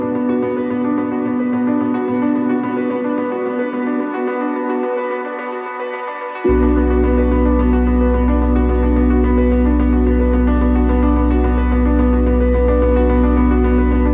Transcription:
Already playing: B3 D4 F#4 B4
0.02 D4
0.15 B3
0.29 F#4
0.42 B3
0.57 B4
0.70 B3
0.84 D4
0.98 B3
1.12 F#4
1.26 B3
1.40 B4
1.53 B3
1.67 D4
1.81 B3
1.94 F#4
2.08 B3
2.22 D4
2.36 B3
2.49 F#4
2.63 B3
2.77 B4
2.90 B3
3.04 D4
3.18 B3
3.32 F#4
3.46 B3
3.59 B4
3.73 B3
3.87 D4
4.00 B3
4.14 F#4
4.27 B3
4.41 D4
4.56 B3
4.69 F#4
4.83 B3
4.97 B4
5.11 B3
5.25 D4
5.39 B3
5.52 F#4
5.66 B3
5.80 B4
5.93 B3
6.07 D4
6.21 B3
6.35 F#4
6.49 B1 B3
6.63 D4
6.76 B3
6.90 F#4
7.04 B3
7.18 B4
7.32 B3
7.45 D4
7.59 B3
7.73 F#4
7.87 B3
8.01 B4
8.14 B3
8.28 D4
8.42 B3
8.56 F#4
8.69 B3
8.83 D4
8.96 B3
9.10 F#4
9.24 B3
9.38 B4
9.52 B3
9.65 D4
9.80 B3
9.93 F#4
10.07 B3
10.20 B4
10.33 B3
10.47 D4
10.61 B3
10.75 F#4
10.89 B3
11.03 D4
11.16 B3
11.31 F#4
11.44 B3
11.57 B4
11.72 B3
11.85 D4
11.99 B3
12.13 F#4
12.27 B3
12.40 B4
12.54 B3
12.68 D4
12.82 B3
12.96 F#4
13.10 B3
13.23 D4
13.37 B3
13.51 F#4
13.64 B3
13.78 B4
13.92 B3
14.05 D4

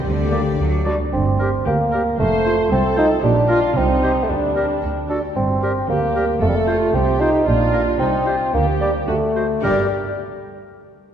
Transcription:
0.03 D2 D3 D4 G4 D5
0.29 G3 A#3 G4 D5
0.57 D2 F#3
0.85 F#3 G3 A3 D4 F#4 D5
1.13 G1 G2 C4
1.39 G4 A#4 D5
1.65 D2 A#3 G4
1.91 G4 A#4 D5
2.18 F1 F2 A3 C5
2.44 F4 A4 C5 F5
2.70 C2 C4 A4
2.96 D#4 F4 A4 C5 F5
3.23 A#1 A#2 D4 G4
3.48 F4 A#4 D5 F5
3.76 C2 C3 C4 D#4
4.03 G4 C5 D#5
4.23 A3
4.29 D2 D3 G3 D4
4.56 G4 A#4 D5
4.82 D2 D3 A4
5.09 D4 F#4 G4 A4 D5
5.36 G1 G2 C4
5.62 G4 A#4 D5
5.88 D2 A#3 G4
6.15 G4 A#4 D5
6.41 F1 F2 A3 A4
6.49 G3
6.56 A3
6.67 F4 A4 C5 F5
6.93 C2 C4 G4
7.20 D#4 F4 A4 C5 F5
7.46 A#1 A#2 D4 F4
7.73 F4 A#4 D5 F5
7.99 C2 C3 C4 D#4
8.26 F4 G4 C5 D#5
8.53 D2 D3 A#3 G4
8.80 G3 G4 A#4 D5
9.07 D2 D3 A3 F#4
9.36 F#4 C5 D#5
9.63 G1 G2 G3 G4 A#4 D5

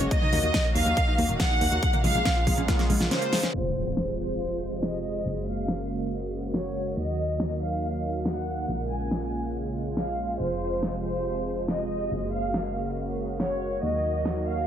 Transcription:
Already playing: A#3 F#4
0.00 F#1 C#4, closed hi-hat
0.11 D#3 F#3 A#3 D#5, kick, closed hi-hat
0.22 D#4, mid tom
0.33 D#2 A#3, open hi-hat, mid tom
0.43 D#2 A#3, closed hi-hat
0.54 F#4, kick, snare, closed hi-hat
0.65 A#4
0.76 D#2 A#3 F5, open hi-hat
0.86 D#2 F#4, closed hi-hat
0.97 A#4, kick, closed hi-hat
1.08 D#4
1.18 D#2 A#3, open hi-hat
1.29 D#1, closed hi-hat
1.40 F#4 F#5, kick, snare, closed hi-hat
1.50 D#4
1.61 D#2 A#3, open hi-hat
1.72 D#2 F#4, closed hi-hat
1.82 C#3 G#3 F4, kick, closed hi-hat
1.93 A#3, closed hi-hat, mid tom
2.04 A#1 G#3 F5, open hi-hat, mid tom
2.15 A#1 G#3, closed hi-hat
2.25 C#4, kick, snare, closed hi-hat
2.36 F4
2.47 A#1 G#3, kick, open hi-hat
2.58 A#1 C#4, closed hi-hat
2.68 F4, kick, snare, closed hi-hat
2.79 A#3, snare, closed hi-hat
2.90 A#1 G#3, open hi-hat
3.01 A#1, snare, closed hi-hat
3.11 C#4 C5, snare, closed hi-hat
3.22 A#3, closed hi-hat
3.33 G#3, snare, open hi-hat
3.43 C#4, snare, closed hi-hat
3.54 F1 C3 F3 G#3 F4 C5, crash, impact
3.97 snare
4.18 C5
4.83 D#5, snare
5.25 F#1 C#3 A#3 F#4
5.47 F5
5.68 snare
6.54 C#5, snare
6.97 D#2 D#3 F#3 A#3 D#5
7.40 snare
7.61 F5
8.26 F#5, snare
8.68 A#1 C#3 G#3 F4
8.90 G#5
9.11 snare
9.97 F5, snare
10.40 F1 C3 F3 C5
10.83 snare
11.04 C5
11.68 D#5, snare
12.11 F#1 C#3 A#3 F#4
12.33 F5
12.54 snare
13.40 C#5, snare
13.83 D#2 D#3 F#3 A#3 D#5
14.25 snare
14.47 F5

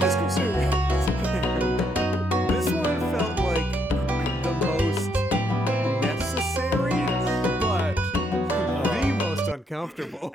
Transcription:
Already playing: F#2
0.00 C#3 E3 A#3 C#4 F#4, high bongo, high conga
0.19 high conga
0.36 E3 A#3 C#4 E4 F#4, high bongo, high conga, claves
0.54 C#2 E3 A#3 C#4 F#4, high bongo, high conga
0.72 F#4, muted steel-string acoustic guitar stroke, high bongo, high conga, claves
0.89 E3 A#3 C#4 E4 F#4, high bongo, high conga
1.06 B1 E3 A#3 C#4 F#4, high bongo, low bongo, high conga
1.24 D#4, high bongo
1.42 B2 F#3 B3 D#4 F#4, high bongo, high conga, claves
1.61 B4, high bongo, high conga
1.78 F#3 B3 D#4 F#4, high bongo, high conga
1.95 F#2 F#3 B3 D#4 F#4, high bongo, claves
2.13 muted steel-string acoustic guitar stroke, high bongo, high conga
2.31 F#3 B3 D#4 F#4, high bongo, high conga
2.48 E2 F#3 B3 D#4 F#4, low bongo, high conga, claves
2.67 B4, low bongo, high conga
2.83 B2 D3 G3 B3 D4 E4, high bongo, high conga
3.00 D3 G3 B3 E4, high conga
3.19 B4, high bongo, high conga, claves
3.37 B1 G4, high bongo, high conga
3.54 B4, muted steel-string acoustic guitar stroke, high bongo, high conga, claves
3.73 D5, high bongo, high conga
3.90 C2 D3 G3 B3 E4, high bongo, low bongo, high conga
4.08 D3 G3 B3 E4 G4, high bongo
4.26 C3 E3 G3 B3 E4, high bongo, high conga, claves
4.44 E3 G3 B3 E4, high bongo, high conga
4.61 C5, high bongo, high conga
4.79 G2 G4, high conga, claves
4.97 muted steel-string acoustic guitar stroke, high bongo, high conga
5.14 G2 C5, high bongo, high conga
5.31 A2 E3 G3 B3 E4 G4, high bongo, low bongo, high conga, claves
5.49 E3 G3 B3 E4, high bongo, high conga
5.67 E3 G3 C4 E4, high bongo
5.84 G3 C4 E4, high conga
6.02 G4, high bongo, high conga, claves
6.19 E2 E4, high bongo, high conga
6.37 G4, muted steel-string acoustic guitar stroke, high bongo, high conga, claves
6.54 C5, high bongo, high conga
6.72 B1 E3 G3 C4 E4, high bongo, low bongo, high conga
6.90 G3 C4 E4 F#4, high bongo, high conga
7.08 B2 F#3 B3 D#4 F#4, high bongo, high conga, claves
7.26 F#3 B3 D#4 F#4, high bongo, high conga
7.44 B4, high bongo, high conga
7.61 F#2 F#4, high conga, claves
7.79 muted steel-string acoustic guitar stroke, high bongo, high conga
7.96 F#2 B4, high bongo, high conga
8.13 E2 F#3 B3 D#4 F#4, high bongo, low bongo, high conga, claves
8.31 F#3 B3 D#4 F#4, high bongo, high conga
8.49 B2 D3 G3 B3 D4 E4, high bongo, high conga
8.67 D3 G3 B3 E4, high conga
8.85 B4, high bongo, high conga, claves
9.02 G2 G4, high bongo, high conga
9.19 B4, muted steel-string acoustic guitar stroke, high bongo, high conga, claves
9.37 D5, high bongo, high conga

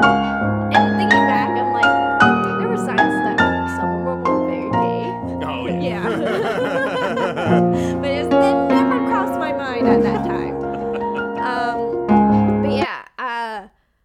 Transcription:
0.00 C#2 C#6 F6
0.04 F5
0.41 G#2
0.74 G#3 G#5 G#6
1.11 C#4 A#5 A#6
1.48 F4
1.83 C#4 F5 F6
2.20 D#1 D#2 F#5 D#6 F#6
2.60 F#3
2.98 C4 D#4 G#5 G#6
3.38 F2 A5 F6 A6
3.82 F3
4.25 C4 D#4 C5 C6
4.71 A#1 A#4 F5 A#5
5.22 F2
5.69 F3
6.16 A#3
6.61 C#4
7.09 A#3
7.45 A#1
7.50 F3
7.73 F2
7.94 F4
8.13 A#4
8.31 C#4 C#5
8.52 F5
8.70 C4 A#5
8.91 C#6
9.11 A#5
9.30 F5
9.49 C#5
9.68 A#4
9.80 C4
9.85 C#2 A#3
10.06 C#3
10.25 F4
10.44 A#4
10.63 F5
10.81 A#4
11.01 A#5
11.18 F6
11.38 A#5
11.56 F5
11.75 A#4
11.93 F4
12.09 C#2 G#3
12.29 G#2
12.48 G#4
12.66 C#5
12.81 F4

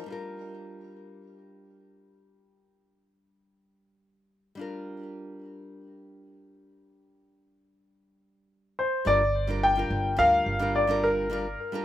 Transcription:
0.06 G3 D4
0.10 F4 A#4
4.55 G3 D4
4.59 F4 A#4
8.79 C5
9.05 G1 G3 D4 F4 A#4 D5
9.47 G3 D4 F4 A#4
9.63 G5
9.76 G3 D4 F4 A#4
9.90 G1
10.17 D2 G3 D4 F4 A#4 F5
10.46 G1
10.59 G3 D4 F4 A#4
10.76 D5
10.87 G3 D4 F4 A#4
11.04 A#4
11.30 G3 D4 F4 A#4
11.72 G3 D4 F4 A#4

